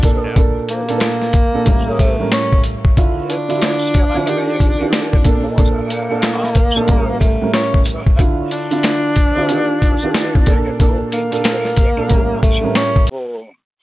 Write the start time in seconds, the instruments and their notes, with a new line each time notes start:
Already playing: tenor saxophone D4
0.03 upright piano A#2 A#3 D4 A4, kick, closed hi-hat
0.36 upright piano A#2 A#3 D4 A4, kick, closed hi-hat
0.69 tenor saxophone A#3, closed hi-hat
0.88 upright piano A#2 A#3 D4 A4, closed hi-hat
1.00 finger snap, snare, closed hi-hat
1.22 snare
1.33 kick, closed hi-hat
1.53 upright piano A#2 A#3 D4 A4
1.65 upright piano A2 G3 C#4 A#4, kick, closed hi-hat
1.99 tenor saxophone A3, kick, closed hi-hat
2.19 upright piano A2 G3 C#4 A#4
2.32 tenor saxophone C#4, finger snap, snare, closed hi-hat
2.53 kick
2.64 closed hi-hat
2.85 kick
2.96 upright piano D3 D4 E4 F4, kick, closed hi-hat
3.30 tenor saxophone D4, closed hi-hat
3.48 upright piano D3 D4 E4 F4, closed hi-hat
3.62 finger snap, snare, closed hi-hat
3.94 kick, closed hi-hat
4.14 upright piano D3 D4 E4 F4
4.27 upright piano D#3 D4 F4 G4, closed hi-hat
4.60 kick, closed hi-hat
4.80 upright piano D#3 D4 F4 G4
4.93 finger snap, snare, closed hi-hat
5.13 kick
5.24 upright piano A#2 A#3 D4 A4, kick, closed hi-hat
5.57 upright piano A#2 A#3 D4 A4, kick, closed hi-hat
5.90 tenor saxophone A#3, closed hi-hat
6.09 upright piano A#2 A#3 D4 A4
6.22 finger snap, snare, closed hi-hat
6.43 snare
6.55 kick, closed hi-hat
6.75 upright piano A#2 A#3 D4 A4
6.86 upright piano A2 G3 C#4 A#4, kick, closed hi-hat
7.19 tenor saxophone A3, kick, closed hi-hat
7.41 upright piano A2 G3 C#4 A#4
7.54 tenor saxophone C#4, finger snap, snare, closed hi-hat
7.74 kick
7.86 closed hi-hat
8.07 kick
8.18 upright piano D3 D4 E4 F4, kick, closed hi-hat
8.51 tenor saxophone D4, closed hi-hat
8.70 upright piano D3 D4 E4 F4, closed hi-hat
8.83 finger snap, snare, closed hi-hat
9.16 kick, closed hi-hat
9.36 upright piano D3 D4 E4 F4
9.49 upright piano D#3 D4 F4 G4, closed hi-hat
9.82 kick, closed hi-hat
10.03 upright piano D#3 D4 F4 G4
10.14 finger snap, snare, closed hi-hat
10.35 kick
10.46 upright piano A#2 A#3 D4 A4, kick, closed hi-hat
10.79 upright piano A#2 A#3 D4 A4, kick, closed hi-hat
11.12 tenor saxophone A#3, closed hi-hat
11.31 upright piano A#2 A#3 D4 A4, closed hi-hat
11.44 finger snap, snare, closed hi-hat
11.65 snare
11.76 kick, closed hi-hat
11.96 upright piano A#2 A#3 D4 A4
12.08 upright piano A2 G3 C#4 A#4, kick, closed hi-hat
12.43 tenor saxophone A3, kick, closed hi-hat
12.63 upright piano A2 G3 C#4 A#4
12.75 tenor saxophone C#4, finger snap, snare, closed hi-hat
12.96 kick